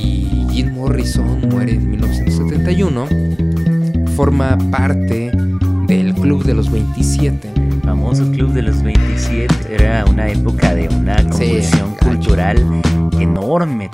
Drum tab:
CC |----------------|----------------|----------------|----------------|
HH |----------------|----------------|----------------|----------------|
CP |----------------|----------------|----------------|----------------|
SD |----------------|----------------|----------------|----------------|
BD |----------------|----------------|----------------|----------------|

CC |x---------------|----------------|
HH |--x-x-x-x-xxx-x-|x-x-x-x-x-x-x-x-|
CP |----x-------x---|----x-------x---|
SD |----o-------o-o-|----o-------o---|
BD |o-----o-o-------|o-----o-o-o-----|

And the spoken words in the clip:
Y Jim Morrison muere en 1971, forma parte del Club de los 27. El famoso Club de los 27 era una época de una convulsión cultural enorme.